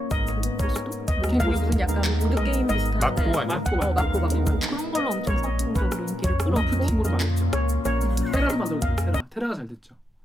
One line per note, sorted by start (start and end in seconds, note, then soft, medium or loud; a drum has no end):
0.11 0.48 G#1 loud
0.11 2.68 G#2 medium
0.11 0.31 G#3 loud
0.11 5.23 G#3 medium
0.11 0.31 B3 medium
0.11 5.23 B3 loud
0.11 0.31 D#4 medium
0.11 5.23 D#4 medium
0.11 0.31 A#4 loud
0.11 5.23 A#4 medium
0.11 0.22 D#5 loud
0.11 kick loud
0.11 shaker medium
0.27 shaker medium
0.43 1.07 B3 medium
0.43 closed hi-hat medium
0.43 shaker medium
0.43 shaker soft
0.59 0.72 G#1 medium
0.59 0.79 G#3 medium
0.59 0.79 B3 medium
0.59 0.79 D#4 medium
0.59 0.80 A#4 medium
0.59 0.71 C#5 medium
0.59 kick loud
0.59 shaker medium
0.75 1.72 A#4 medium
0.75 cross-stick medium
0.75 shaker medium
0.92 shaker medium
1.08 2.38 D#2 loud
1.08 2.36 B3 medium
1.08 1.19 D#5 medium
1.08 kick medium
1.08 closed hi-hat medium
1.08 shaker medium
1.08 shaker soft
1.24 cross-stick loud
1.24 shaker medium
1.40 1.84 G#3 medium
1.40 1.85 B3 medium
1.40 1.85 D#4 medium
1.40 1.85 A#4 loud
1.40 1.85 F5 loud
1.40 kick medium
1.40 shaker medium
1.56 shaker medium
1.72 3.33 A#4 medium
1.72 kick loud
1.72 closed hi-hat medium
1.72 shaker medium
1.88 2.33 G#3 medium
1.88 2.33 B3 medium
1.88 2.33 D#4 medium
1.88 2.33 A#4 medium
1.88 shaker medium
1.88 shaker loud
2.04 3.97 D#4 medium
2.04 clap medium
2.04 shaker medium
2.21 shaker medium
2.36 2.62 A#1 loud
2.36 2.66 G#3 medium
2.36 2.66 B3 medium
2.36 3.00 B3 medium
2.36 2.67 D#4 medium
2.36 2.67 A#4 medium
2.36 2.48 D#5 medium
2.36 cross-stick loud
2.36 closed hi-hat medium
2.36 shaker medium
2.53 shaker medium
2.69 3.06 G#1 loud
2.69 5.27 G#2 medium
2.69 2.89 G#3 loud
2.69 2.89 B3 medium
2.69 2.89 D#4 medium
2.69 2.89 A#4 loud
2.69 2.80 D#5 loud
2.69 shaker medium
2.85 shaker medium
2.85 shaker soft
3.01 3.65 B3 medium
3.01 closed hi-hat medium
3.01 shaker soft
3.01 shaker medium
3.17 3.30 G#1 medium
3.17 3.37 G#3 medium
3.17 3.37 B3 medium
3.17 3.37 D#4 medium
3.17 3.38 A#4 medium
3.17 3.29 F5 medium
3.17 kick loud
3.17 shaker medium
3.34 4.30 A#4 medium
3.34 cross-stick medium
3.34 shaker medium
3.49 shaker medium
3.66 4.59 D#2 medium
3.66 4.94 B3 medium
3.66 3.77 F#5 medium
3.66 kick loud
3.66 closed hi-hat medium
3.66 shaker medium
3.66 shaker soft
3.82 cross-stick loud
3.82 shaker medium
3.98 4.42 G#3 loud
3.98 4.43 B3 medium
3.98 4.62 D#4 medium
3.98 4.43 D#4 medium
3.98 4.43 A#4 loud
3.98 4.44 F5 loud
3.98 kick medium
3.98 shaker medium
4.14 shaker medium
4.30 5.91 A#4 medium
4.30 closed hi-hat medium
4.30 shaker medium
4.46 4.66 G#3 medium
4.46 4.66 B3 medium
4.46 4.67 D#4 medium
4.46 4.67 A#4 medium
4.46 kick loud
4.46 shaker medium
4.62 5.34 D#4 medium
4.62 clap medium
4.62 high timbale soft
4.62 shaker medium
4.79 shaker medium
4.95 5.34 B3 medium
4.95 5.06 D#5 medium
4.95 closed hi-hat medium
4.95 high timbale medium
4.95 shaker medium
5.11 shaker medium
5.27 5.64 A#1 loud
5.27 7.84 A#2 medium
5.27 5.47 F3 medium
5.27 5.47 A#3 medium
5.27 9.20 A#3 medium
5.27 5.47 C#4 medium
5.27 9.20 C#4 medium
5.27 9.20 F4 loud
5.27 5.47 A#4 loud
5.27 5.38 C#5 loud
5.27 kick loud
5.27 shaker medium
5.43 shaker soft
5.43 shaker medium
5.59 6.23 C#4 medium
5.59 closed hi-hat medium
5.59 shaker medium
5.59 shaker soft
5.75 5.88 A#1 medium
5.75 5.95 F3 medium
5.75 5.95 A#3 medium
5.75 5.96 C#4 medium
5.75 5.96 A#4 medium
5.75 5.87 B4 medium
5.75 kick loud
5.75 shaker medium
5.91 6.88 A#4 medium
5.91 cross-stick medium
5.91 shaker medium
6.08 shaker medium
6.24 7.49 F2 medium
6.24 7.52 C#4 medium
6.24 6.35 C#5 medium
6.24 kick loud
6.24 closed hi-hat medium
6.24 shaker medium
6.24 shaker soft
6.40 cross-stick loud
6.40 shaker medium
6.56 7.01 F3 loud
6.56 7.01 A#3 medium
6.56 7.01 C#4 medium
6.56 7.20 F4 medium
6.56 7.01 A#4 loud
6.56 7.02 D#5 loud
6.56 kick medium
6.56 shaker medium
6.72 shaker medium
6.88 8.49 A#4 medium
6.88 kick loud
6.88 closed hi-hat medium
6.88 shaker medium
7.04 7.24 F3 medium
7.04 7.25 A#3 medium
7.04 7.25 C#4 medium
7.04 7.25 A#4 medium
7.04 shaker medium
7.20 9.13 F4 medium
7.20 clap medium
7.20 shaker medium
7.37 shaker medium
7.53 7.78 C#2 medium
7.53 8.16 C#4 medium
7.53 7.64 C#5 medium
7.53 cross-stick loud
7.53 closed hi-hat medium
7.53 shaker medium
7.69 shaker medium
7.85 8.22 A#1 loud
7.85 9.20 A#2 medium
7.85 8.05 F3 medium
7.85 8.05 A#3 medium
7.85 8.05 C#4 medium
7.85 8.05 A#4 loud
7.85 7.96 C#5 loud
7.85 shaker medium
8.01 shaker medium
8.17 8.81 C#4 medium
8.17 closed hi-hat medium
8.17 shaker medium
8.17 shaker soft
8.33 8.46 A#1 loud
8.33 8.53 F3 medium
8.33 8.54 A#3 medium
8.33 8.54 C#4 medium
8.33 8.54 A#4 medium
8.33 8.45 D#5 medium
8.33 kick loud
8.33 shaker medium
8.50 9.20 A#4 medium
8.50 cross-stick medium
8.50 shaker medium
8.66 shaker medium
8.82 9.20 F2 medium
8.82 9.20 C#4 medium
8.82 8.93 F5 medium
8.82 kick loud
8.82 closed hi-hat medium
8.82 shaker medium
8.82 shaker soft
8.98 cross-stick loud
8.98 shaker medium
9.14 9.20 F3 loud
9.14 9.20 A#3 medium
9.14 9.20 C#4 medium
9.14 9.20 F4 medium
9.14 9.20 A#4 loud
9.14 9.20 D#5 loud
9.14 kick medium
9.14 shaker medium